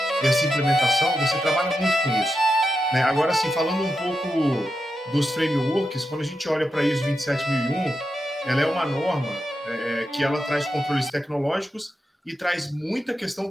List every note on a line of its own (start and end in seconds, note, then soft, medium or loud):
0.10 0.23 C#5 loud
0.24 0.50 D5 medium
0.51 0.56 E5 medium
0.64 0.77 F#5 loud
0.79 1.04 G5 loud
1.06 1.18 F#5 medium
1.19 1.30 E5 medium
1.31 1.43 C#5 medium
1.45 1.56 D5 medium
1.58 1.63 C#5 medium
1.70 1.75 D5 loud
1.82 2.08 E5 medium
2.10 2.22 F#5 medium
2.22 2.35 G5 medium
2.37 2.62 A5 loud
2.63 2.75 G5 medium
2.76 3.15 F#5 medium
3.16 3.21 A5 medium
3.29 3.42 A4 loud
3.43 3.70 B4 medium
3.70 3.83 C#5 medium
3.83 3.96 D5 medium
3.97 4.10 E5 medium
4.10 4.24 C#5 medium
4.24 4.38 D5 medium
4.38 4.52 C#5 medium
4.53 4.67 B4 medium
4.66 4.97 A#4 medium
4.97 6.16 B4 medium
6.74 7.01 B4 medium
7.03 7.11 D5 medium
7.31 7.71 E5 medium
7.73 7.86 F#5 medium
7.86 8.00 E5 medium
8.00 8.14 C#5 medium
8.14 8.41 D5 medium
8.42 8.80 C#4 medium
8.42 8.83 C#5 medium
8.84 8.97 B4 medium
8.97 9.24 A#4 medium
9.23 9.50 D5 medium
9.51 10.09 C#5 medium
10.09 10.38 D4 medium
10.38 10.65 E5 medium
10.66 11.08 F#5 medium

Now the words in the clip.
essa implementação, você trabalha muito com isso. Né? Agora, assim, falando um pouco dos frameworks, quando a gente olha para ISO 27001, ela é uma norma é, é, que ela traz controles tecnológicos e traz muita questão